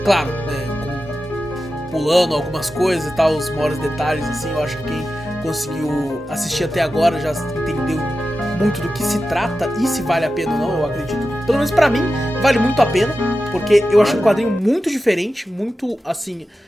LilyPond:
<<
  \new Staff \with { instrumentName = "Grand piano" } { \time 5/4 \key aes \lydian \tempo 4 = 144 f''8 bes'8 d''8 aes'8 f''8 d''8 aes'8 c''8 aes''8 c''8 | aes''8 bes'8 ees''8 aes'8 aes''8 ees''8 aes'8 c''8 bes''8 c''8 | aes''8 bes'8 ees''8 aes'8 aes''8 ees''8 aes'8 c''8 bes''8 c''8 | f''8 bes'8 d''8 aes'8 f''8 d''8 aes'8 c''8 aes''8 c''8 |
f''8 bes'8 d''8 aes'8 f''8 d''8 aes'8 c''8 aes''8 c''8 | aes''8 bes'8 ees''8 aes'8 aes''8 ees''8 aes'8 c''8 bes''8 c''8 | aes''8 bes'8 ees''8 aes'8 aes''8 ees''8 aes'8 c''8 bes''8 c''8 | }
  \new Staff \with { instrumentName = "String section" } { \time 5/4 \key aes \lydian <aes' d''>1~ <aes' d''>8 r8 | <aes' ees''>1~ <aes' ees''>4~ | <aes' ees''>1~ <aes' ees''>8 r8 | <aes' d''>1~ <aes' d''>4~ |
<aes' d''>1~ <aes' d''>8 r8 | <aes' ees''>1~ <aes' ees''>4~ | <aes' ees''>1~ <aes' ees''>8 r8 | }
  \new Staff \with { instrumentName = "Marimba" } { \time 5/4 \key aes \lydian r8 bes'8 r8 c'8 r8 aes'8 f'8 c'8 c''8 aes'8 | r8 c''8 r8 c'8 r8 bes'8 aes'8 c'8 ees''8 bes'8 | r8 c''8 r8 c'8 r8 bes'8 aes'8 c'8 ees''8 bes'8 | r8 bes'8 r8 c'8 r8 aes'8 f'8 c'8 c''8 aes'8 |
r8 bes'8 r8 c'8 r8 aes'8 f'8 c'8 c''8 aes'8 | r8 c''8 r8 c'8 r8 bes'8 aes'8 c'8 ees''8 bes'8 | r8 c''8 r8 c'8 r8 bes'8 aes'8 c'8 ees''8 bes'8 | }
  \new Staff \with { instrumentName = "Oboe" } { \time 5/4 \key aes \lydian aes'8 aes'8 aes'8 aes'8 aes'8 aes'8 aes'8 aes'8 aes'8 r8 | aes'8 aes'8 aes'8 aes'8 aes'8 aes'8 aes'8 aes'8 aes'8 aes'8 | aes'8 aes'8 aes'8 aes'8 aes'8 aes'8 aes'8 aes'8 aes'8 r8 | aes'8 aes'8 aes'8 aes'8 aes'8 aes'8 aes'8 aes'8 aes'8 aes'8 |
aes'8 aes'8 aes'8 aes'8 aes'8 aes'8 aes'8 aes'8 aes'8 r8 | aes'8 aes'8 aes'8 aes'8 aes'8 aes'8 aes'8 aes'8 aes'8 aes'8 | aes'8 aes'8 aes'8 aes'8 aes'8 aes'8 aes'8 aes'8 aes'8 r8 | }
  \new Staff \with { instrumentName = "Bass clarinet" } { \clef bass \time 5/4 \key aes \lydian r8 d8 c8 aes8 r8 f8 r8 c'8 d8 r8 | bes8 ees8 c8 bes8 r8 aes8 r8 ees'8 ees8 r8 | bes8 ees8 c8 bes8 r8 aes8 r8 ees'8 ees8 r8 | aes8 d8 c8 aes8 r8 f8 r8 c'8 d8 r8 |
aes8 d8 c8 aes8 r8 f8 r8 c'8 d8 r8 | bes8 ees8 c8 bes8 r8 aes8 r8 ees'8 ees8 r8 | bes8 ees8 c8 bes8 r8 aes8 r8 ees'8 ees8 r8 | }
  \new Staff \with { instrumentName = "Double bass" } { \clef bass \time 5/4 \key aes \lydian bes,,1~ bes,,4 | bes,,1~ bes,,4~ | bes,,1~ bes,,4 | bes,,1~ bes,,4~ |
bes,,1~ bes,,4 | bes,,1~ bes,,4~ | bes,,1~ bes,,4 | }
>>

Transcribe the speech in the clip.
Claro, né, com pulando algumas coisas e tal, os maiores detalhes, assim, eu acho que quem conseguiu assistir até agora já entendeu muito do que se trata e se vale a pena ou não. Eu acredito que, pelo menos para mim, vale muito a pena, porque eu vale. acho um quadrinho muito diferente, muito, assim,